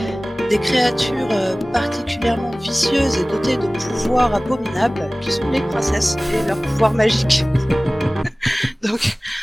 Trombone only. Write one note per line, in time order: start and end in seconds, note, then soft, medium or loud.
0.40 0.56 G3 medium
0.55 0.86 F3 medium
0.84 1.16 D3 medium
1.16 1.48 D3 medium
1.46 1.64 C3 medium
1.62 1.77 D3 medium
1.78 2.05 A#2 medium
2.84 3.00 G3 loud
2.99 3.29 D#3 loud
3.29 3.62 D#3 loud
3.61 3.76 D3 medium
3.75 3.91 D#3 medium
3.91 4.36 D#3 medium
5.27 5.44 G3 medium
5.42 5.72 F3 medium
5.73 6.04 D3 loud
6.04 6.35 D3 medium
6.34 6.51 C3 medium
6.49 6.67 D3 medium
6.65 6.95 G#2 medium
7.70 7.87 G3 loud
7.86 8.15 D#3 medium
8.15 8.24 D#3 loud